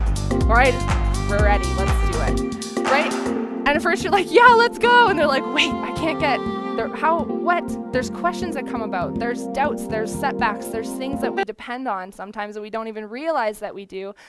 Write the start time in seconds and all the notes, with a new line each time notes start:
0.06 G1, high bongo, low conga, shaker
0.16 G1 D4, open hi-hat, shaker
0.31 A#3 C4 F4 G4, cross-stick, closed hi-hat, shaker
0.41 kick, closed hi-hat, shaker
0.55 closed hi-hat, high conga, shaker
0.65 F4, open hi-hat, high bongo, shaker
0.80 G1, closed hi-hat, shaker
0.89 kick, clap, closed hi-hat, high conga, shaker
1.05 shaker
1.14 G4, open hi-hat, low conga, shaker
1.29 closed hi-hat, high conga, shaker
1.39 C2 A#3 C4 F4 A#4, kick, closed hi-hat, shaker
1.54 shaker
1.64 C2, open hi-hat, shaker
1.78 C2, closed hi-hat, high conga, shaker
1.88 kick, clap, closed hi-hat, shaker
2.03 G1, high bongo, low conga, shaker
2.12 G1, clap, open hi-hat, high conga, shaker
2.27 A#3 C4 F4 G4, cross-stick, closed hi-hat, low conga, shaker
2.37 closed hi-hat, shaker
2.52 closed hi-hat, high conga, shaker
2.62 open hi-hat, shaker
2.77 A#3 C4 F4 G4, cross-stick, closed hi-hat, shaker
2.86 clap, closed hi-hat, high conga, shaker
3.01 closed hi-hat, shaker
3.11 A#3 C4 F4 G4, open hi-hat, shaker
3.26 A#3 C4 F4 A#4, cross-stick, closed hi-hat, high conga, shaker
3.36 G3 A#3 C4 F4 G4 A4
3.75 high conga
4.00 high bongo, low conga
4.09 high conga
4.48 high conga
4.59 high bongo
4.83 D4, high conga
5.08 F4, low conga
5.22 high conga
5.32 G4
5.71 high conga
5.96 high bongo, low conga
6.06 G4
6.20 low conga
6.46 high conga
6.80 high conga
7.19 high conga
7.29 A#3 C4 F4 G4 A#4
7.68 high conga
7.93 high bongo, low conga
8.03 high conga
8.42 high conga
8.52 high bongo
8.77 high conga
9.02 low conga
9.16 high conga
9.65 high conga
9.90 high bongo, low conga
10.14 low conga
10.39 high conga
10.74 high conga
11.13 high conga
11.23 A#3 C4 F4 G4 A#4 A5
11.37 G4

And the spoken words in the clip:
All right? We're ready. Let's do it. Right? And at first you're like, yeah, let's go. And they're like, wait, I can't get there. How, what? There's questions that come about. There's doubts. There's setbacks. There's things that we depend on sometimes that we don't even realize that we do